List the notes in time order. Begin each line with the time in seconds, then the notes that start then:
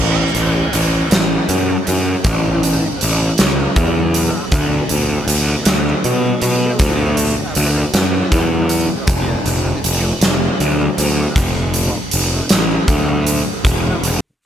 Already playing: A1
0.35 A1, closed hi-hat
0.73 A1, closed hi-hat
1.11 A1, snare, closed hi-hat
1.49 F#2, closed hi-hat
1.87 F#2, closed hi-hat
2.24 A1, kick, closed hi-hat
2.63 closed hi-hat
3.01 A1, closed hi-hat
3.38 C#2, snare, closed hi-hat
3.76 E2, kick, closed hi-hat
4.14 closed hi-hat
4.52 D2, kick, closed hi-hat
4.89 D2, closed hi-hat
5.28 D2, closed hi-hat
5.65 D2, snare, closed hi-hat
6.04 B2, closed hi-hat
6.42 B2, closed hi-hat
6.79 D2, kick, closed hi-hat
7.17 closed hi-hat
7.55 D2, closed hi-hat
7.94 F#2, snare, closed hi-hat
8.32 E2, kick, closed hi-hat
8.69 closed hi-hat
9.07 F1, kick, closed hi-hat
9.46 F1, closed hi-hat
9.84 F1, closed hi-hat
10.21 F1, snare, closed hi-hat
10.60 D2, closed hi-hat
10.98 D2, closed hi-hat
11.36 F1, kick, closed hi-hat
11.74 closed hi-hat
12.11 F1, closed hi-hat
12.49 A1, snare, closed hi-hat
12.88 D2, kick, closed hi-hat
13.27 closed hi-hat
13.65 E1, kick, closed hi-hat
14.03 E1, closed hi-hat